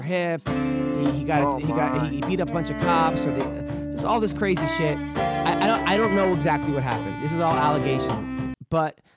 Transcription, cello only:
0.00 0.17 G3 medium
0.47 1.02 C4 medium
1.36 1.49 D4 medium
1.64 2.19 C4 medium
2.46 2.54 A#3 medium
2.53 3.40 A3 medium
4.59 4.90 E4 medium
4.88 5.17 D4 medium
5.17 5.44 F4 medium
5.46 5.77 F4 medium
5.76 6.34 E4 medium
6.34 6.88 D4 medium
6.94 7.53 D4 medium
7.52 7.83 C4 medium
7.81 8.10 A#3 medium
8.10 8.54 C4 medium

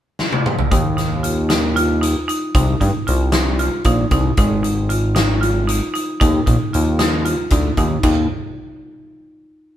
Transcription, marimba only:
0.71 0.89 D#4 medium
0.97 1.15 D#4 medium
1.23 1.41 F4 medium
1.49 1.67 D#4 medium
1.76 1.93 F4 medium
2.01 2.19 D#4 medium
2.28 2.46 D#4 medium
2.55 2.72 D#4 medium
2.80 2.98 D#4 medium
3.07 3.24 F4 medium
3.32 3.50 D#4 medium
3.59 3.77 F4 medium
3.86 4.03 D#4 medium
4.12 4.29 D#4 medium
4.38 4.55 D#4 medium
4.63 4.81 D#4 medium
4.89 5.07 F4 medium
5.15 5.32 D#4 medium
5.41 5.59 F4 medium
5.67 5.85 D#4 medium
5.94 6.11 D#4 medium
6.20 6.37 D#4 medium
6.46 6.64 D#4 medium
6.73 6.90 F4 medium
6.99 7.16 D#4 medium
7.25 7.42 F4 medium
7.52 7.69 D#4 medium
7.78 7.95 D#4 medium
8.04 8.28 D#4 medium

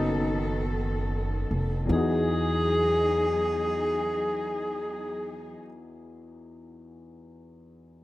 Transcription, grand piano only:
0.00 1.89 F#3 soft
0.00 1.91 B3 soft
0.00 1.91 C#4 soft
0.00 1.90 D#4 soft
0.00 1.92 F#4 soft
0.00 1.94 A4 medium
1.86 5.55 E2 soft
1.86 5.58 E3 soft
1.91 5.60 D#4 soft
1.91 5.64 F#4 soft
1.98 5.67 G#4 medium

